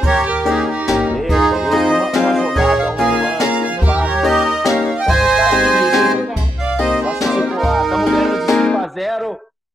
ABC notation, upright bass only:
X:1
M:3/4
L:1/8
Q:"Swing" 1/4=142
K:Ab
V:1 name="Upright bass" clef=bass
E,,4 G,,, F,,, | F,,4 z2 | B,,,4 z2 | E,,4 z2 |
A,,,4 z2 | [K:Cm] C,,4 z2 | A,,,4 z2 |]